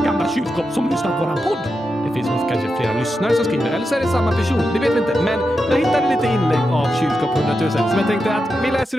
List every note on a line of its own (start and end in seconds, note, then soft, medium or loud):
0.00 0.35 A3 soft
0.00 0.17 D4 medium
0.00 0.35 D4 soft
0.00 0.36 E4 soft
0.00 0.19 G4 medium
0.20 0.33 A3 medium
0.20 0.27 F4 medium
0.46 1.03 D3 medium
0.46 0.88 A3 medium
0.46 0.91 E4 medium
0.91 1.33 A3 medium
0.91 1.36 F4 medium
1.04 1.52 C4 soft
1.04 1.52 D4 soft
1.04 1.52 F4 soft
1.36 1.63 G3 medium
1.36 1.66 E4 medium
1.64 2.22 A2 medium
1.64 2.21 F3 medium
1.64 2.26 D4 medium
2.23 2.53 A3 medium
2.23 2.72 C4 soft
2.23 2.72 D4 soft
2.23 2.72 F4 soft
2.23 2.56 F4 medium
2.54 2.84 C4 medium
2.54 2.82 A4 medium
2.83 3.41 A#2 medium
2.83 3.26 D4 medium
2.83 3.25 A4 medium
3.29 3.41 D4 medium
3.29 3.44 A#4 medium
3.42 3.89 A3 soft
3.42 3.89 A#3 soft
3.42 3.50 D4 medium
3.42 3.89 D4 medium
3.42 3.50 A4 medium
3.56 3.97 G3 medium
3.56 3.99 E4 medium
3.99 4.55 F2 medium
3.99 4.27 A3 medium
3.99 4.28 F4 medium
4.28 4.55 A#3 medium
4.28 4.58 G4 medium
4.56 5.02 A3 soft
4.56 5.02 A#3 soft
4.56 4.83 A#3 medium
4.56 5.02 D4 soft
4.56 4.84 G4 medium
4.84 5.11 D4 medium
4.84 5.14 A#4 medium
5.12 5.67 E2 medium
5.12 5.52 D4 medium
5.12 5.57 B4 medium
5.56 5.68 E4 medium
5.56 5.70 C#5 medium
5.68 6.12 E3 soft
5.68 6.13 D4 medium
5.68 5.75 D4 medium
5.68 6.12 G#4 soft
5.68 5.76 B4 medium
5.84 6.16 A3 medium
5.84 6.19 F#4 medium
6.18 6.24 C#4 medium
6.18 6.25 A4 medium
6.23 6.78 B2 medium
6.23 6.50 B3 medium
6.23 6.53 G#4 medium
6.53 6.66 C#4 medium
6.53 6.61 A4 medium
6.78 7.24 E3 soft
6.78 7.24 G#3 soft
6.78 7.07 B3 medium
6.78 7.24 D4 soft
6.84 7.11 G#4 medium
7.09 7.35 A3 medium
7.09 7.38 F#4 medium
7.36 7.91 A2 medium
7.36 7.76 G3 medium
7.36 7.79 E4 loud
7.78 7.93 A3 medium
7.78 7.93 F4 medium
7.91 8.39 G3 medium
7.91 8.39 A3 soft
7.91 8.19 C#4 medium
7.91 8.39 C#4 medium
7.91 8.20 G4 medium
8.20 8.49 C#4 medium
8.20 8.50 A4 medium
8.50 8.83 E2 medium
8.50 8.76 C#4 medium
8.50 8.78 G4 medium
8.78 8.83 C#4 medium
8.78 8.83 A4 medium